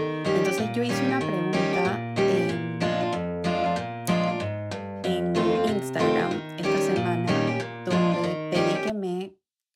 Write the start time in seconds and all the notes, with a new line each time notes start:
Already playing: D#3
0.24 D#3 G3 C#4 G4
0.45 C#4 G4
0.58 A#2
0.89 D#3 G3 C#4 G4
1.09 C#4 G4
1.21 D#3
1.53 D#3 G3 C#4 G4
1.73 C#4 G4
1.85 A#2
2.16 D#3 G3 C#4 G4
2.37 C#4 G4
2.49 A#2
2.80 F3 G#3 D4 F4
3.01 D4 F4
3.13 F2
3.44 F3 G#3 D4 F4
3.64 D4 F4
3.76 A#2
4.08 F3 G#3 D4 F4
4.28 D4 F4
4.40 G#2
4.71 G2
5.04 F2
5.35 D#3 A3 C4 F4
5.55 C4 F4
5.67 C3
5.99 D#3 A3 C4 F4
6.19 C4 F4
6.31 D#3
6.63 D#3 G3 C#4 G4
6.96 A#2
7.27 D#3 G3 C#4 G4
7.47 C#4 G4
7.60 A#2
7.90 F3 G#3 D4 F4
8.12 D4 F4
8.24 D#3
8.54 D#3 G3 C#4 G4
8.75 C#4 G4